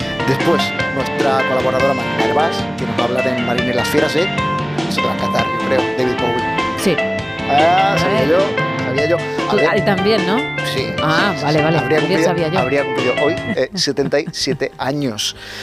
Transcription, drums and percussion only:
0.00 kick loud
0.00 ride loud
0.20 kick medium
0.20 snare soft
0.20 ride medium
0.40 snare loud
0.40 ride loud
0.60 snare soft
0.60 ride medium
0.80 kick loud
0.80 ride medium
1.00 kick medium
1.00 ride medium
1.20 snare loud
1.20 ride loud
1.40 ride medium
1.60 kick medium
1.60 snare soft
1.60 ride medium
1.79 kick loud
1.79 crash loud
1.99 ride medium
2.20 snare loud
2.20 ride loud
2.39 ride medium
2.59 kick loud
2.59 ride medium
2.78 kick medium
2.78 ride medium
2.98 snare loud
2.98 ride loud
3.19 snare soft
3.19 ride medium
3.38 ride medium
3.58 kick loud
3.58 ride medium
3.79 kick medium
3.79 ride medium
3.98 snare loud
3.98 ride medium
4.18 ride medium
4.38 kick loud
4.38 ride loud
4.58 kick medium
4.58 ride medium
4.78 snare loud
4.78 ride loud
4.99 snare soft
4.99 ride medium
5.19 kick medium
5.19 ride medium
5.39 kick loud
5.39 ride medium
5.60 snare soft
5.60 ride medium
5.78 snare loud
5.78 ride medium
5.99 snare soft
5.99 ride medium
6.19 kick loud
6.19 ride medium
6.39 kick medium
6.39 ride medium
6.59 snare loud
6.59 ride loud
6.79 snare soft
6.79 ride medium
6.99 ride medium
7.19 kick loud
7.19 ride medium
7.39 kick medium
7.39 ride medium
7.59 snare loud
7.59 ride loud
7.79 ride medium
7.98 kick loud
7.98 ride loud
8.18 kick medium
8.18 ride medium
8.38 snare medium
8.59 mid tom medium
8.79 floor tom loud
8.98 kick medium
8.98 closed hi-hat medium
9.19 snare soft
9.19 closed hi-hat medium
9.38 snare loud
9.38 closed hi-hat medium
9.58 closed hi-hat medium
9.78 kick loud
9.78 closed hi-hat medium
9.98 kick medium
9.98 closed hi-hat medium
10.18 snare loud
10.18 closed hi-hat medium
10.39 closed hi-hat medium
10.59 snare soft
10.59 closed hi-hat medium
10.77 kick loud
10.77 closed hi-hat medium
10.98 kick medium
10.98 closed hi-hat medium
11.18 snare loud
11.18 closed hi-hat medium
11.38 closed hi-hat medium
11.58 kick medium
11.58 closed hi-hat medium
11.78 kick medium
11.78 closed hi-hat medium
11.98 snare loud
11.98 closed hi-hat medium
12.17 closed hi-hat medium
12.38 kick medium
12.38 closed hi-hat soft
12.58 kick medium
12.58 closed hi-hat medium
12.78 closed hi-hat medium
12.98 snare loud
12.98 closed hi-hat medium
13.18 closed hi-hat medium
13.37 kick medium
13.37 closed hi-hat medium

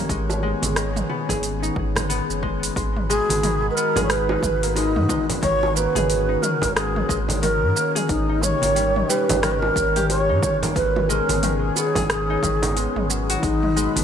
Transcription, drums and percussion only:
0.09 kick loud
0.09 open hi-hat soft
0.09 shaker soft
0.30 high bongo medium
0.30 high conga soft
0.30 shaker soft
0.62 open hi-hat medium
0.62 high conga medium
0.62 shaker medium
0.76 cross-stick medium
0.76 open hi-hat soft
0.76 shaker medium
0.96 mid tom medium
0.96 shaker soft
1.10 high bongo soft
1.29 kick medium
1.29 open hi-hat medium
1.29 low conga medium
1.29 shaker medium
1.43 open hi-hat soft
1.43 shaker medium
1.63 shaker soft
1.76 kick loud
1.96 cross-stick medium
1.96 mid tom medium
1.96 open hi-hat medium
1.96 high conga medium
1.96 low conga medium
1.96 shaker medium
2.10 open hi-hat soft
2.10 shaker medium
2.30 shaker soft
2.43 kick medium
2.63 open hi-hat soft
2.63 shaker medium
2.76 kick loud
2.76 open hi-hat soft
2.76 shaker soft
2.96 mid tom medium
2.96 high conga soft
3.10 shaker medium
3.30 open hi-hat medium
3.30 high conga medium
3.30 shaker soft
3.43 mid tom medium
3.43 open hi-hat soft
3.43 shaker soft
3.77 shaker medium
3.96 mid tom medium
3.96 open hi-hat medium
3.96 low conga medium
3.96 shaker soft
4.10 cross-stick medium
4.10 open hi-hat soft
4.10 shaker soft
4.29 high bongo medium
4.43 kick loud
4.43 mid tom medium
4.43 shaker medium
4.63 open hi-hat medium
4.63 shaker soft
4.76 open hi-hat soft
4.76 high bongo medium
4.76 shaker soft
4.96 mid tom medium
5.09 kick loud
5.09 high bongo soft
5.09 high conga medium
5.09 shaker medium
5.29 open hi-hat medium
5.29 low conga medium
5.29 shaker soft
5.43 kick loud
5.43 mid tom medium
5.43 open hi-hat soft
5.43 shaker soft
5.62 high bongo medium
5.62 high conga soft
5.77 shaker medium
5.95 mid tom medium
5.95 open hi-hat medium
5.95 high conga medium
5.95 shaker soft
6.10 open hi-hat soft
6.10 shaker soft
6.42 mid tom medium
6.42 high bongo soft
6.42 shaker medium
6.62 kick medium
6.62 open hi-hat medium
6.62 low conga medium
6.62 shaker soft
6.77 cross-stick medium
6.77 open hi-hat soft
6.77 shaker soft
6.96 mid tom medium
7.09 kick loud
7.09 shaker medium
7.29 open hi-hat medium
7.29 high conga medium
7.29 low conga medium
7.29 shaker soft
7.43 mid tom medium
7.43 open hi-hat soft
7.43 shaker soft
7.77 shaker medium
7.96 mid tom medium
7.96 open hi-hat medium
7.96 shaker soft
8.09 kick loud
8.09 open hi-hat soft
8.09 shaker soft
8.29 high conga soft
8.43 mid tom medium
8.43 shaker medium
8.62 open hi-hat medium
8.62 high conga medium
8.62 shaker soft
8.76 open hi-hat soft
8.76 shaker soft
8.96 mid tom medium
9.10 shaker medium
9.29 open hi-hat medium
9.29 low conga loud
9.29 shaker soft
9.43 cross-stick medium
9.43 mid tom medium
9.43 open hi-hat soft
9.43 shaker soft
9.62 high bongo medium
9.76 kick loud
9.76 shaker medium
9.96 mid tom medium
9.96 open hi-hat medium
9.96 shaker soft
10.10 open hi-hat soft
10.10 high bongo soft
10.10 shaker soft
10.42 kick loud
10.42 mid tom medium
10.42 high bongo soft
10.42 high conga medium
10.42 shaker medium
10.63 open hi-hat soft
10.63 low conga medium
10.63 shaker soft
10.76 kick loud
10.76 open hi-hat soft
10.76 shaker soft
10.96 mid tom medium
10.96 high bongo medium
10.96 high conga soft
11.10 shaker medium
11.29 open hi-hat medium
11.29 high conga medium
11.29 shaker soft
11.43 mid tom medium
11.43 open hi-hat soft
11.43 shaker soft
11.76 high bongo soft
11.76 shaker medium
11.95 kick medium
11.95 mid tom medium
11.95 open hi-hat medium
11.95 low conga loud
11.95 shaker soft
12.10 cross-stick medium
12.10 open hi-hat soft
12.10 shaker soft
12.43 kick loud
12.43 mid tom medium
12.43 shaker medium
12.63 open hi-hat medium
12.63 high conga medium
12.63 low conga loud
12.63 shaker soft
12.77 open hi-hat soft
12.77 shaker soft
12.96 mid tom medium
13.10 shaker medium
13.30 open hi-hat medium
13.30 shaker soft
13.43 kick loud
13.43 open hi-hat soft
13.43 shaker soft
13.62 mid tom medium
13.62 high conga soft
13.77 shaker medium
13.96 open hi-hat medium
13.96 high conga medium
13.96 shaker soft

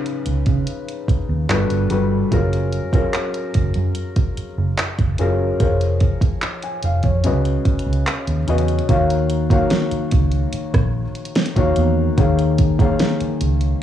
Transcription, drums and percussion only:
0.06 closed hi-hat soft
0.26 closed hi-hat medium
0.46 kick medium
0.46 closed hi-hat soft
0.67 closed hi-hat medium
0.88 closed hi-hat soft
1.08 kick medium
1.08 closed hi-hat medium
1.50 clap loud
1.50 closed hi-hat medium
1.70 closed hi-hat soft
1.90 closed hi-hat medium
2.32 kick loud
2.32 closed hi-hat medium
2.53 closed hi-hat medium
2.73 closed hi-hat soft
2.93 kick loud
2.93 closed hi-hat medium
3.13 clap loud
3.13 closed hi-hat medium
3.34 closed hi-hat soft
3.54 kick medium
3.54 closed hi-hat medium
3.74 closed hi-hat soft
3.95 closed hi-hat medium
4.16 kick medium
4.16 closed hi-hat soft
4.37 closed hi-hat medium
4.78 clap loud
4.78 closed hi-hat medium
4.99 kick medium
4.99 closed hi-hat soft
5.18 closed hi-hat medium
5.60 kick loud
5.60 closed hi-hat medium
5.81 closed hi-hat soft
6.01 kick medium
6.01 closed hi-hat soft
6.21 kick loud
6.21 closed hi-hat medium
6.42 clap loud
6.42 closed hi-hat medium
6.63 closed hi-hat soft
6.83 closed hi-hat medium
7.03 kick medium
7.03 closed hi-hat soft
7.24 closed hi-hat medium
7.45 closed hi-hat soft
7.65 kick medium
7.65 closed hi-hat medium
7.79 closed hi-hat soft
7.93 closed hi-hat soft
8.07 clap loud
8.07 closed hi-hat medium
8.27 closed hi-hat soft
8.48 closed hi-hat medium
8.58 closed hi-hat medium
8.68 closed hi-hat soft
8.79 closed hi-hat soft
8.89 kick loud
8.89 closed hi-hat medium
9.10 closed hi-hat medium
9.30 closed hi-hat medium
9.50 kick loud
9.50 closed hi-hat medium
9.70 snare loud
9.70 closed hi-hat medium
9.92 closed hi-hat medium
10.12 kick medium
10.12 closed hi-hat medium
10.32 closed hi-hat soft
10.53 closed hi-hat medium
10.74 kick loud
10.74 cross-stick loud
10.74 closed hi-hat medium
11.15 closed hi-hat soft
11.25 closed hi-hat soft
11.35 snare loud
11.35 closed hi-hat medium
11.46 closed hi-hat medium
11.56 kick medium
11.56 closed hi-hat medium
11.76 closed hi-hat medium
12.18 kick loud
12.18 closed hi-hat medium
12.39 closed hi-hat medium
12.58 kick medium
12.58 closed hi-hat medium
12.79 kick loud
12.79 closed hi-hat medium
12.99 snare loud
12.99 closed hi-hat medium
13.20 closed hi-hat soft
13.41 closed hi-hat medium
13.61 closed hi-hat soft

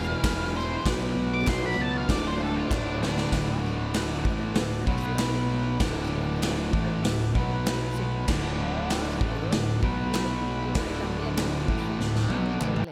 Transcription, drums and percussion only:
0.24 kick loud
0.24 snare loud
0.24 clap loud
0.24 open hi-hat medium
0.85 kick loud
0.85 snare loud
0.85 open hi-hat medium
1.47 kick loud
1.47 snare loud
1.47 clap loud
1.47 open hi-hat medium
2.09 kick loud
2.09 snare loud
2.09 open hi-hat medium
2.71 kick loud
2.71 snare medium
2.71 clap loud
3.03 snare loud
3.18 snare loud
3.32 kick loud
3.32 snare loud
3.32 open hi-hat medium
3.94 snare loud
3.94 clap medium
3.94 open hi-hat medium
4.25 kick loud
4.55 snare loud
4.55 open hi-hat medium
4.87 kick loud
5.18 snare loud
5.18 clap loud
5.18 open hi-hat medium
5.80 kick loud
5.80 snare loud
5.80 open hi-hat medium
6.42 snare loud
6.42 clap loud
6.42 open hi-hat medium
6.73 kick loud
7.04 snare loud
7.04 open hi-hat medium
7.35 kick loud
7.66 snare loud
7.66 clap loud
7.66 open hi-hat medium
8.28 kick loud
8.28 snare loud
8.28 crash loud
8.90 snare loud
8.90 clap loud
8.90 open hi-hat medium
9.21 kick loud
9.52 snare loud
9.52 open hi-hat medium
9.83 kick loud
10.13 snare loud
10.13 clap loud
10.13 open hi-hat medium
10.75 kick loud
10.75 snare loud
10.75 open hi-hat medium
11.37 snare loud
11.37 clap loud
11.37 open hi-hat medium
11.68 kick loud
12.01 snare medium
12.16 snare medium
12.30 high tom medium
12.46 high tom medium
12.61 clap loud
12.61 mid tom loud
12.76 mid tom medium

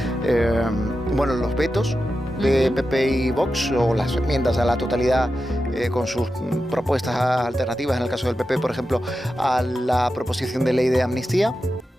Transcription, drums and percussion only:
5.84 shaker medium
6.01 shaker soft
6.18 percussion blips soft
6.18 shaker medium
6.35 shaker medium
6.52 shaker medium
6.69 shaker soft
6.86 shaker medium
7.03 shaker medium
7.20 shaker medium
7.37 percussion blips soft
7.37 shaker soft
7.54 shaker medium
7.71 shaker medium
7.88 shaker medium
8.05 shaker soft
8.22 shaker medium
8.39 shaker medium
8.56 percussion blips soft
8.56 shaker medium
8.73 shaker soft
8.90 shaker medium
9.08 shaker medium
9.25 shaker medium
9.42 shaker soft
9.58 shaker medium
9.76 percussion blips soft
9.76 shaker medium
9.92 shaker medium
10.09 shaker soft
10.26 shaker medium
10.43 shaker medium
10.60 shaker medium
10.78 shaker soft
10.95 percussion blips soft
10.95 shaker medium
11.12 shaker medium
11.29 shaker medium
11.46 shaker soft
11.63 shaker medium

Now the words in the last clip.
eh, bueno, los vetos de Ujú. PP y Vox o las enmiendas a la totalidad eh, con sus propuestas alternativas, en el caso del PP, por ejemplo, a la proposición de ley de amnistía.